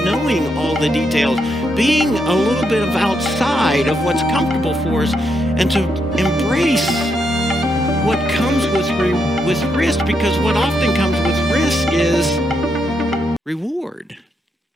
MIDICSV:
0, 0, Header, 1, 7, 480
1, 0, Start_track
1, 0, Key_signature, -3, "major"
1, 0, Tempo, 500000
1, 127, Time_signature, 4, 2, 24, 8
1, 12830, End_track
2, 0, Start_track
2, 0, Title_t, "Violin"
2, 0, Program_c, 0, 40
2, 0, Note_on_c, 0, 75, 84
2, 129, Note_on_c, 0, 72, 77
2, 144, Note_off_c, 0, 75, 0
2, 368, Note_on_c, 0, 70, 75
2, 383, Note_off_c, 0, 72, 0
2, 852, Note_on_c, 0, 72, 80
2, 866, Note_off_c, 0, 70, 0
2, 1090, Note_on_c, 0, 70, 69
2, 1105, Note_off_c, 0, 72, 0
2, 1809, Note_off_c, 0, 70, 0
2, 2051, Note_on_c, 0, 74, 68
2, 2518, Note_on_c, 0, 75, 69
2, 2532, Note_off_c, 0, 74, 0
2, 3000, Note_on_c, 0, 74, 75
2, 3014, Note_off_c, 0, 75, 0
2, 3734, Note_on_c, 0, 79, 87
2, 3748, Note_off_c, 0, 74, 0
2, 4450, Note_off_c, 0, 79, 0
2, 5884, Note_on_c, 0, 74, 71
2, 6364, Note_on_c, 0, 77, 79
2, 6378, Note_off_c, 0, 74, 0
2, 6842, Note_off_c, 0, 77, 0
2, 6848, Note_on_c, 0, 77, 88
2, 7323, Note_on_c, 0, 79, 85
2, 7337, Note_off_c, 0, 77, 0
2, 7800, Note_on_c, 0, 75, 75
2, 7815, Note_off_c, 0, 79, 0
2, 8052, Note_on_c, 0, 74, 84
2, 8066, Note_off_c, 0, 75, 0
2, 8537, Note_on_c, 0, 75, 77
2, 8551, Note_off_c, 0, 74, 0
2, 8772, Note_off_c, 0, 75, 0
2, 8777, Note_on_c, 0, 74, 71
2, 9454, Note_off_c, 0, 74, 0
2, 9725, Note_on_c, 0, 70, 84
2, 10192, Note_on_c, 0, 74, 98
2, 10206, Note_off_c, 0, 70, 0
2, 10672, Note_off_c, 0, 74, 0
2, 10677, Note_on_c, 0, 74, 102
2, 11650, Note_on_c, 0, 70, 78
2, 11664, Note_off_c, 0, 74, 0
2, 12830, Note_off_c, 0, 70, 0
2, 12830, End_track
3, 0, Start_track
3, 0, Title_t, "Synth arpeggio sound"
3, 0, Program_c, 1, 84
3, 5886, Note_on_c, 1, 62, 73
3, 5982, Note_off_c, 1, 62, 0
3, 6009, Note_on_c, 1, 50, 68
3, 6071, Note_off_c, 1, 50, 0
3, 6130, Note_on_c, 1, 62, 70
3, 6223, Note_off_c, 1, 62, 0
3, 6248, Note_on_c, 1, 50, 65
3, 6343, Note_off_c, 1, 50, 0
3, 6365, Note_on_c, 1, 62, 83
3, 6461, Note_off_c, 1, 62, 0
3, 6481, Note_on_c, 1, 62, 97
3, 6579, Note_off_c, 1, 62, 0
3, 6603, Note_on_c, 1, 65, 68
3, 6668, Note_off_c, 1, 65, 0
3, 6729, Note_on_c, 1, 62, 88
3, 6791, Note_off_c, 1, 62, 0
3, 6846, Note_on_c, 1, 67, 76
3, 6941, Note_off_c, 1, 67, 0
3, 7202, Note_on_c, 1, 74, 89
3, 7300, Note_off_c, 1, 74, 0
3, 7324, Note_on_c, 1, 62, 73
3, 7421, Note_off_c, 1, 62, 0
3, 7450, Note_on_c, 1, 50, 67
3, 7512, Note_off_c, 1, 50, 0
3, 7568, Note_on_c, 1, 62, 64
3, 7663, Note_off_c, 1, 62, 0
3, 7689, Note_on_c, 1, 50, 75
3, 7783, Note_off_c, 1, 50, 0
3, 7809, Note_on_c, 1, 62, 92
3, 7903, Note_off_c, 1, 62, 0
3, 7924, Note_on_c, 1, 62, 88
3, 8021, Note_off_c, 1, 62, 0
3, 8041, Note_on_c, 1, 65, 71
3, 8107, Note_off_c, 1, 65, 0
3, 8158, Note_on_c, 1, 62, 84
3, 8226, Note_off_c, 1, 62, 0
3, 8279, Note_on_c, 1, 67, 74
3, 8378, Note_off_c, 1, 67, 0
3, 8638, Note_on_c, 1, 74, 96
3, 8738, Note_off_c, 1, 74, 0
3, 8762, Note_on_c, 1, 62, 75
3, 8860, Note_off_c, 1, 62, 0
3, 8880, Note_on_c, 1, 50, 67
3, 8947, Note_off_c, 1, 50, 0
3, 9000, Note_on_c, 1, 62, 67
3, 9099, Note_off_c, 1, 62, 0
3, 9121, Note_on_c, 1, 50, 72
3, 9219, Note_off_c, 1, 50, 0
3, 9237, Note_on_c, 1, 62, 88
3, 9337, Note_off_c, 1, 62, 0
3, 9353, Note_on_c, 1, 62, 93
3, 9455, Note_off_c, 1, 62, 0
3, 9477, Note_on_c, 1, 65, 64
3, 9546, Note_off_c, 1, 65, 0
3, 9599, Note_on_c, 1, 62, 98
3, 9666, Note_off_c, 1, 62, 0
3, 9723, Note_on_c, 1, 67, 79
3, 9820, Note_off_c, 1, 67, 0
3, 10085, Note_on_c, 1, 74, 88
3, 10181, Note_off_c, 1, 74, 0
3, 10205, Note_on_c, 1, 62, 69
3, 10301, Note_off_c, 1, 62, 0
3, 10326, Note_on_c, 1, 50, 69
3, 10390, Note_off_c, 1, 50, 0
3, 10446, Note_on_c, 1, 62, 67
3, 10542, Note_off_c, 1, 62, 0
3, 10564, Note_on_c, 1, 50, 76
3, 10661, Note_off_c, 1, 50, 0
3, 10682, Note_on_c, 1, 62, 89
3, 10780, Note_off_c, 1, 62, 0
3, 10805, Note_on_c, 1, 62, 92
3, 10901, Note_off_c, 1, 62, 0
3, 10919, Note_on_c, 1, 65, 67
3, 10987, Note_off_c, 1, 65, 0
3, 11041, Note_on_c, 1, 62, 91
3, 11107, Note_off_c, 1, 62, 0
3, 11162, Note_on_c, 1, 67, 75
3, 11260, Note_off_c, 1, 67, 0
3, 11521, Note_on_c, 1, 74, 95
3, 11619, Note_off_c, 1, 74, 0
3, 11641, Note_on_c, 1, 62, 73
3, 11739, Note_off_c, 1, 62, 0
3, 11761, Note_on_c, 1, 50, 72
3, 11827, Note_off_c, 1, 50, 0
3, 11881, Note_on_c, 1, 62, 69
3, 11979, Note_off_c, 1, 62, 0
3, 12004, Note_on_c, 1, 50, 66
3, 12101, Note_off_c, 1, 50, 0
3, 12125, Note_on_c, 1, 62, 88
3, 12221, Note_off_c, 1, 62, 0
3, 12241, Note_on_c, 1, 62, 98
3, 12339, Note_off_c, 1, 62, 0
3, 12364, Note_on_c, 1, 65, 64
3, 12429, Note_off_c, 1, 65, 0
3, 12479, Note_on_c, 1, 62, 96
3, 12547, Note_off_c, 1, 62, 0
3, 12598, Note_on_c, 1, 67, 75
3, 12698, Note_off_c, 1, 67, 0
3, 12830, End_track
4, 0, Start_track
4, 0, Title_t, "Felt piano"
4, 0, Program_c, 2, 0
4, 0, Note_on_c, 2, 62, 60
4, 102, Note_off_c, 2, 62, 0
4, 124, Note_on_c, 2, 63, 80
4, 341, Note_off_c, 2, 63, 0
4, 367, Note_on_c, 2, 60, 60
4, 583, Note_off_c, 2, 60, 0
4, 610, Note_on_c, 2, 62, 69
4, 824, Note_off_c, 2, 62, 0
4, 846, Note_on_c, 2, 58, 61
4, 1062, Note_off_c, 2, 58, 0
4, 1085, Note_on_c, 2, 58, 74
4, 1517, Note_off_c, 2, 58, 0
4, 1562, Note_on_c, 2, 60, 67
4, 1780, Note_off_c, 2, 60, 0
4, 1808, Note_on_c, 2, 62, 63
4, 2023, Note_off_c, 2, 62, 0
4, 2045, Note_on_c, 2, 63, 78
4, 2261, Note_off_c, 2, 63, 0
4, 2283, Note_on_c, 2, 60, 62
4, 2500, Note_off_c, 2, 60, 0
4, 2516, Note_on_c, 2, 62, 70
4, 2736, Note_off_c, 2, 62, 0
4, 2759, Note_on_c, 2, 58, 62
4, 2978, Note_off_c, 2, 58, 0
4, 3004, Note_on_c, 2, 58, 69
4, 3436, Note_off_c, 2, 58, 0
4, 3490, Note_on_c, 2, 60, 70
4, 3704, Note_off_c, 2, 60, 0
4, 3729, Note_on_c, 2, 62, 60
4, 3943, Note_off_c, 2, 62, 0
4, 3976, Note_on_c, 2, 63, 79
4, 4187, Note_off_c, 2, 63, 0
4, 4222, Note_on_c, 2, 60, 58
4, 4430, Note_off_c, 2, 60, 0
4, 4463, Note_on_c, 2, 62, 66
4, 4671, Note_off_c, 2, 62, 0
4, 4695, Note_on_c, 2, 58, 61
4, 4907, Note_off_c, 2, 58, 0
4, 4934, Note_on_c, 2, 58, 73
4, 5361, Note_off_c, 2, 58, 0
4, 5411, Note_on_c, 2, 60, 65
4, 5624, Note_off_c, 2, 60, 0
4, 5655, Note_on_c, 2, 62, 60
4, 5867, Note_off_c, 2, 62, 0
4, 5900, Note_on_c, 2, 62, 80
4, 6110, Note_off_c, 2, 62, 0
4, 6141, Note_on_c, 2, 60, 61
4, 6350, Note_off_c, 2, 60, 0
4, 6372, Note_on_c, 2, 62, 72
4, 6585, Note_off_c, 2, 62, 0
4, 6614, Note_on_c, 2, 58, 65
4, 6826, Note_off_c, 2, 58, 0
4, 6850, Note_on_c, 2, 58, 73
4, 7279, Note_off_c, 2, 58, 0
4, 7328, Note_on_c, 2, 60, 72
4, 7543, Note_off_c, 2, 60, 0
4, 7566, Note_on_c, 2, 62, 60
4, 7782, Note_off_c, 2, 62, 0
4, 7807, Note_on_c, 2, 62, 83
4, 8023, Note_off_c, 2, 62, 0
4, 8043, Note_on_c, 2, 60, 61
4, 8260, Note_off_c, 2, 60, 0
4, 8290, Note_on_c, 2, 62, 70
4, 8504, Note_off_c, 2, 62, 0
4, 8529, Note_on_c, 2, 58, 61
4, 8743, Note_off_c, 2, 58, 0
4, 8762, Note_on_c, 2, 58, 75
4, 9195, Note_off_c, 2, 58, 0
4, 9241, Note_on_c, 2, 60, 70
4, 9459, Note_off_c, 2, 60, 0
4, 9489, Note_on_c, 2, 62, 64
4, 9703, Note_off_c, 2, 62, 0
4, 9724, Note_on_c, 2, 62, 86
4, 9941, Note_off_c, 2, 62, 0
4, 9968, Note_on_c, 2, 60, 64
4, 10183, Note_off_c, 2, 60, 0
4, 10210, Note_on_c, 2, 62, 71
4, 10424, Note_off_c, 2, 62, 0
4, 10438, Note_on_c, 2, 58, 65
4, 10657, Note_off_c, 2, 58, 0
4, 10680, Note_on_c, 2, 58, 72
4, 11114, Note_off_c, 2, 58, 0
4, 11163, Note_on_c, 2, 60, 74
4, 11380, Note_off_c, 2, 60, 0
4, 11403, Note_on_c, 2, 62, 68
4, 11620, Note_off_c, 2, 62, 0
4, 11646, Note_on_c, 2, 62, 83
4, 11862, Note_off_c, 2, 62, 0
4, 11887, Note_on_c, 2, 60, 66
4, 12102, Note_off_c, 2, 60, 0
4, 12128, Note_on_c, 2, 62, 72
4, 12343, Note_off_c, 2, 62, 0
4, 12367, Note_on_c, 2, 58, 71
4, 12582, Note_off_c, 2, 58, 0
4, 12605, Note_on_c, 2, 58, 79
4, 12830, Note_off_c, 2, 58, 0
4, 12830, End_track
5, 0, Start_track
5, 0, Title_t, "Analog synth pad"
5, 0, Program_c, 3, 89
5, 0, Note_on_c, 3, 51, 75
5, 0, Note_on_c, 3, 55, 68
5, 0, Note_on_c, 3, 58, 62
5, 0, Note_on_c, 3, 63, 77
5, 2011, Note_off_c, 3, 58, 0
5, 2033, Note_on_c, 3, 60, 66
5, 5842, Note_off_c, 3, 60, 0
5, 5853, Note_off_c, 3, 63, 0
5, 5875, Note_on_c, 3, 58, 71
5, 5878, Note_on_c, 3, 67, 84
5, 12830, Note_off_c, 3, 51, 0
5, 12830, Note_off_c, 3, 55, 0
5, 12830, Note_off_c, 3, 58, 0
5, 12830, Note_off_c, 3, 67, 0
5, 12830, End_track
6, 0, Start_track
6, 0, Title_t, "Double bass section"
6, 0, Program_c, 4, 48
6, 0, Note_on_c, 4, 39, 65
6, 5865, Note_off_c, 4, 39, 0
6, 5886, Note_on_c, 4, 39, 73
6, 12830, Note_off_c, 4, 39, 0
6, 12830, End_track
7, 0, Start_track
7, 0, Title_t, "Drums"
7, 129, Note_on_c, 9, 77, 54
7, 225, Note_off_c, 9, 77, 0
7, 728, Note_on_c, 9, 77, 58
7, 824, Note_off_c, 9, 77, 0
7, 1325, Note_on_c, 9, 77, 51
7, 1421, Note_off_c, 9, 77, 0
7, 1925, Note_on_c, 9, 77, 52
7, 2021, Note_off_c, 9, 77, 0
7, 2524, Note_on_c, 9, 77, 47
7, 2620, Note_off_c, 9, 77, 0
7, 3127, Note_on_c, 9, 77, 52
7, 3223, Note_off_c, 9, 77, 0
7, 3729, Note_on_c, 9, 77, 51
7, 3825, Note_off_c, 9, 77, 0
7, 4327, Note_on_c, 9, 77, 47
7, 4423, Note_off_c, 9, 77, 0
7, 4928, Note_on_c, 9, 77, 51
7, 5024, Note_off_c, 9, 77, 0
7, 5525, Note_on_c, 9, 77, 47
7, 5621, Note_off_c, 9, 77, 0
7, 6004, Note_on_c, 9, 77, 47
7, 6100, Note_off_c, 9, 77, 0
7, 6605, Note_on_c, 9, 77, 52
7, 6701, Note_off_c, 9, 77, 0
7, 7203, Note_on_c, 9, 77, 49
7, 7299, Note_off_c, 9, 77, 0
7, 7807, Note_on_c, 9, 77, 49
7, 7903, Note_off_c, 9, 77, 0
7, 8403, Note_on_c, 9, 77, 52
7, 8499, Note_off_c, 9, 77, 0
7, 9002, Note_on_c, 9, 77, 49
7, 9098, Note_off_c, 9, 77, 0
7, 9599, Note_on_c, 9, 77, 51
7, 9695, Note_off_c, 9, 77, 0
7, 10205, Note_on_c, 9, 77, 53
7, 10301, Note_off_c, 9, 77, 0
7, 10801, Note_on_c, 9, 77, 49
7, 10897, Note_off_c, 9, 77, 0
7, 11402, Note_on_c, 9, 77, 55
7, 11498, Note_off_c, 9, 77, 0
7, 12007, Note_on_c, 9, 77, 52
7, 12103, Note_off_c, 9, 77, 0
7, 12605, Note_on_c, 9, 77, 53
7, 12701, Note_off_c, 9, 77, 0
7, 12830, End_track
0, 0, End_of_file